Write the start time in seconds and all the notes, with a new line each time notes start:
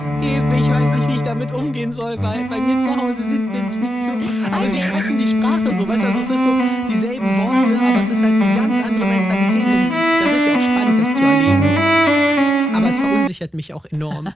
0.03 D2 D3
2.17 G2
2.35 B3
2.51 C4
2.85 B3
3.18 A3
3.50 G3
3.67 A3
3.82 B3
4.13 A3
4.43 G3
4.73 F#3
4.90 G3
5.04 A3
5.68 F#3
5.85 A3
5.99 G3
6.15 B3
6.30 C4
6.60 B3
6.90 A3
7.19 G3
7.49 C4
7.65 A3
7.78 B3
7.95 G3
8.09 A3
8.40 G3
8.56 A3
8.71 B3
8.86 A3
9.00 G3
9.18 F#3
9.32 G3
9.49 A3
9.63 B3
9.93 E4
10.25 D4
10.55 B3
10.86 A3
11.03 B3
11.17 C#4
11.46 G2
11.62 D4
11.76 E4
12.07 D4
12.37 C#4
12.69 A3
12.85 B3
13.00 C#4